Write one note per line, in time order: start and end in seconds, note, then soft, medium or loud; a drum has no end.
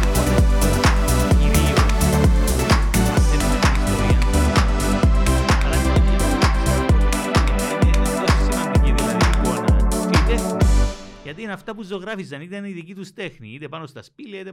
0.00 0.24 G3 medium
0.00 0.24 B3 medium
0.00 0.24 D4 medium
0.00 0.24 B4 medium
0.00 0.24 E5 loud
0.00 finger snap medium
0.00 closed hi-hat soft
0.15 0.22 B1 medium
0.15 open hi-hat loud
0.15 ride medium
0.15 cabasa medium
0.26 0.41 B1 medium
0.26 0.59 G3 medium
0.26 0.59 B3 medium
0.26 0.59 D4 medium
0.26 0.59 B4 medium
0.26 0.59 D5 loud
0.26 closed hi-hat medium
0.26 cabasa soft
0.38 kick loud
0.38 closed hi-hat medium
0.38 ride medium
0.38 cabasa soft
0.50 closed hi-hat soft
0.61 0.76 F#1 loud
0.61 0.94 G3 medium
0.61 0.94 B3 medium
0.61 0.93 D4 medium
0.61 0.93 B4 medium
0.61 0.93 E5 loud
0.61 open hi-hat loud
0.61 ride medium
0.61 cabasa medium
0.73 closed hi-hat medium
0.73 cabasa soft
0.85 kick loud
0.85 clap loud
0.85 closed hi-hat medium
0.85 ride medium
0.85 cabasa soft
0.96 1.28 G3 loud
0.96 1.28 B3 medium
0.96 1.28 D4 medium
0.96 1.28 B4 medium
0.96 1.28 E5 loud
0.96 closed hi-hat soft
1.08 1.23 B1 loud
1.08 open hi-hat loud
1.08 ride medium
1.08 cabasa medium
1.20 closed hi-hat medium
1.20 cabasa soft
1.31 kick loud
1.31 closed hi-hat medium
1.31 ride medium
1.31 cabasa soft
1.43 closed hi-hat soft
1.54 1.69 D2 loud
1.54 2.10 F#3 medium
1.54 2.10 A3 medium
1.54 2.10 D4 medium
1.54 2.10 A4 medium
1.54 2.10 E5 loud
1.54 finger snap medium
1.54 open hi-hat loud
1.54 ride medium
1.54 cabasa medium
1.66 closed hi-hat medium
1.66 cabasa soft
1.78 kick loud
1.78 clap loud
1.78 closed hi-hat medium
1.78 ride medium
1.78 cabasa soft
1.89 finger snap medium
1.89 closed hi-hat soft
2.01 2.08 D2 medium
2.01 open hi-hat loud
2.01 ride medium
2.01 cabasa medium
2.12 2.27 D2 medium
2.12 2.45 F#3 medium
2.12 2.45 A3 medium
2.12 2.45 D4 medium
2.12 2.45 A4 medium
2.12 2.45 C5 loud
2.12 closed hi-hat medium
2.12 cabasa soft
2.24 kick loud
2.24 closed hi-hat medium
2.24 ride medium
2.24 cabasa soft
2.36 closed hi-hat soft
2.47 2.62 C2 loud
2.47 open hi-hat loud
2.47 ride medium
2.47 cabasa medium
2.59 2.71 F#3 loud
2.59 2.71 A3 medium
2.59 2.71 D4 medium
2.59 2.71 A4 medium
2.59 2.71 E5 loud
2.59 closed hi-hat medium
2.59 cabasa soft
2.71 kick loud
2.71 clap loud
2.71 closed hi-hat medium
2.71 ride medium
2.71 cabasa soft
2.82 closed hi-hat soft
2.94 3.09 A1 medium
2.94 3.14 F#3 medium
2.94 3.14 A3 medium
2.94 3.14 D4 medium
2.94 3.14 A4 medium
2.94 3.14 F#5 loud
2.94 finger snap medium
2.94 open hi-hat loud
2.94 ride medium
2.94 cabasa medium
3.06 closed hi-hat medium
3.06 cabasa soft
3.17 3.37 G3 medium
3.17 3.37 B3 medium
3.17 3.37 D4 medium
3.17 3.37 B4 medium
3.17 3.37 D5 loud
3.17 kick loud
3.17 closed hi-hat medium
3.17 crash loud
3.29 closed hi-hat soft
3.40 3.55 G1 loud
3.40 3.96 G3 medium
3.40 3.96 B3 medium
3.40 3.96 D4 medium
3.40 3.96 B4 medium
3.40 3.96 E5 loud
3.40 finger snap medium
3.40 open hi-hat loud
3.52 closed hi-hat medium
3.64 kick loud
3.64 clap loud
3.64 closed hi-hat medium
3.75 finger snap medium
3.75 closed hi-hat soft
3.87 3.94 G1 medium
3.87 open hi-hat loud
3.99 4.13 G1 medium
3.99 4.31 G3 medium
3.99 4.31 B3 medium
3.99 4.31 D4 medium
3.99 4.31 B4 medium
3.99 4.31 D5 loud
3.99 closed hi-hat medium
4.10 kick loud
4.10 closed hi-hat medium
4.22 finger snap medium
4.22 closed hi-hat soft
4.33 4.48 D2 loud
4.33 4.65 G3 medium
4.33 4.65 B3 medium
4.33 4.65 D4 medium
4.33 4.66 B4 medium
4.33 4.66 E5 loud
4.33 open hi-hat loud
4.45 closed hi-hat medium
4.57 kick loud
4.57 clap loud
4.57 closed hi-hat medium
4.68 5.00 G3 loud
4.68 5.00 B3 medium
4.68 5.00 D4 medium
4.68 5.00 B4 medium
4.68 5.00 E5 loud
4.68 closed hi-hat soft
4.80 4.95 G1 loud
4.80 open hi-hat loud
4.92 closed hi-hat medium
5.03 5.23 G3 medium
5.03 5.23 C4 medium
5.03 5.23 E4 medium
5.03 5.23 C5 medium
5.03 5.23 E5 loud
5.03 kick loud
5.03 closed hi-hat medium
5.15 closed hi-hat soft
5.26 5.41 C2 loud
5.26 5.82 G3 medium
5.26 5.82 C4 medium
5.26 5.82 E4 medium
5.26 5.82 C5 medium
5.26 5.82 G5 loud
5.26 finger snap medium
5.26 open hi-hat loud
5.38 closed hi-hat medium
5.50 kick loud
5.50 clap loud
5.50 closed hi-hat medium
5.61 finger snap medium
5.61 closed hi-hat soft
5.73 5.80 C2 medium
5.73 open hi-hat loud
5.84 6.00 C2 medium
5.84 6.17 G3 medium
5.84 6.17 C4 medium
5.84 6.17 E4 medium
5.84 6.17 C5 medium
5.84 6.17 D5 loud
5.84 closed hi-hat medium
5.96 kick loud
5.96 closed hi-hat medium
6.08 closed hi-hat soft
6.19 6.34 G1 loud
6.19 6.52 G3 medium
6.19 6.52 C4 medium
6.19 6.52 E4 medium
6.19 6.52 C5 medium
6.19 6.52 G5 loud
6.19 open hi-hat loud
6.31 closed hi-hat medium
6.43 kick loud
6.43 clap loud
6.43 closed hi-hat medium
6.54 6.86 G3 medium
6.54 6.86 C4 medium
6.54 6.86 E4 medium
6.54 6.86 C5 medium
6.54 6.86 G5 loud
6.54 closed hi-hat soft
6.66 6.81 C2 loud
6.66 open hi-hat loud
6.78 closed hi-hat medium
6.89 7.09 G3 medium
6.89 7.09 B3 medium
6.89 7.09 D4 medium
6.89 7.09 B4 medium
6.89 7.09 D5 loud
6.89 kick loud
6.89 closed hi-hat soft
7.01 closed hi-hat soft
7.12 7.68 G3 medium
7.12 7.68 B3 medium
7.12 7.68 D4 medium
7.12 7.68 B4 medium
7.12 7.68 E5 loud
7.12 finger snap medium
7.12 open hi-hat loud
7.24 closed hi-hat medium
7.36 kick loud
7.36 clap loud
7.36 closed hi-hat soft
7.47 finger snap medium
7.47 closed hi-hat soft
7.59 open hi-hat loud
7.71 8.03 G3 medium
7.71 8.03 B3 medium
7.71 8.03 D4 medium
7.71 8.03 B4 medium
7.71 8.03 D5 loud
7.71 closed hi-hat soft
7.82 kick loud
7.82 closed hi-hat medium
7.94 finger snap medium
7.94 closed hi-hat soft
8.05 8.38 G3 medium
8.05 8.38 B3 medium
8.05 8.38 D4 medium
8.05 8.38 B4 medium
8.05 8.38 E5 loud
8.05 open hi-hat loud
8.17 closed hi-hat soft
8.29 kick loud
8.29 clap loud
8.29 closed hi-hat medium
8.40 8.72 G3 loud
8.40 8.72 B3 medium
8.40 8.72 D4 medium
8.40 8.72 B4 medium
8.40 8.72 E5 loud
8.40 closed hi-hat soft
8.52 open hi-hat loud
8.64 closed hi-hat soft
8.75 8.95 F#3 medium
8.75 8.95 A3 medium
8.75 8.95 D4 medium
8.75 8.95 D5 loud
8.75 kick loud
8.75 closed hi-hat soft
8.87 closed hi-hat soft
8.98 9.54 F#3 medium
8.98 9.54 A3 medium
8.98 9.54 D4 medium
8.98 9.54 A4 medium
8.98 9.54 E5 loud
8.98 finger snap medium
8.98 open hi-hat loud
9.10 closed hi-hat medium
9.22 kick loud
9.22 clap loud
9.22 closed hi-hat soft
9.33 finger snap medium
9.33 closed hi-hat soft
9.45 open hi-hat loud
9.57 9.89 F#3 medium
9.57 9.89 A3 medium
9.57 9.89 D4 medium
9.57 9.89 A4 medium
9.57 9.89 C5 loud
9.57 closed hi-hat soft
9.68 kick loud
9.68 closed hi-hat medium
9.80 closed hi-hat soft
9.91 10.24 F#3 medium
9.91 10.24 A3 medium
9.91 10.24 D4 medium
9.91 10.24 A4 medium
9.91 10.24 E5 loud
9.91 open hi-hat loud
10.03 closed hi-hat soft
10.15 kick loud
10.15 clap loud
10.15 closed hi-hat medium
10.26 10.58 F#3 loud
10.26 10.58 A3 medium
10.26 10.58 D4 medium
10.26 10.58 A4 medium
10.26 10.58 E5 loud
10.26 closed hi-hat soft
10.38 open hi-hat loud
10.50 closed hi-hat medium
10.61 10.83 G1 loud
10.61 10.79 G3 medium
10.61 10.79 B3 medium
10.61 10.79 D4 medium
10.61 10.79 B4 medium
10.61 10.79 D5 medium
10.61 kick loud
10.61 crash medium